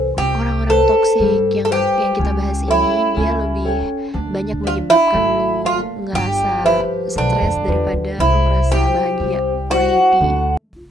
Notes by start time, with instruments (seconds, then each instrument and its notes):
Already playing: upright bass C2, nylon-string guitar E3
0.17 upright bass C2, nylon-string guitar C4, bouzouki G4
0.69 bouzouki A4, nylon-string guitar B4 C5 E5
1.20 upright bass G2, nylon-string guitar G3
1.65 bouzouki A4
1.70 bouzouki G4, nylon-string guitar B4 C5 E5
2.19 upright bass C#2, nylon-string guitar C#4
2.67 bouzouki E4, nylon-string guitar A4 C#5 G5
3.16 upright bass C#2, nylon-string guitar C#4
3.65 nylon-string guitar A4 C#5 G5
4.14 upright bass D2, nylon-string guitar D4
4.64 bouzouki F4, nylon-string guitar D5 E5
4.90 bouzouki E4
5.14 upright bass G#1, nylon-string guitar A3
5.64 bouzouki F4, nylon-string guitar D5 E5 F5
6.13 upright bass G1, nylon-string guitar G3, bouzouki G4
6.64 nylon-string guitar F3 G4 B4, bouzouki E4
7.16 upright bass B1, nylon-string guitar D3, bouzouki D4
7.42 upright bass F2
7.68 upright bass E2, nylon-string guitar F4 G4 B4
7.93 upright bass D2
8.19 upright bass C2, nylon-string guitar C3, bouzouki E4
8.71 nylon-string guitar C4 E4 G4, bouzouki G4
9.20 upright bass C2, nylon-string guitar G3
9.70 nylon-string guitar C4 E4, bouzouki F#4
10.21 upright bass D2, nylon-string guitar D3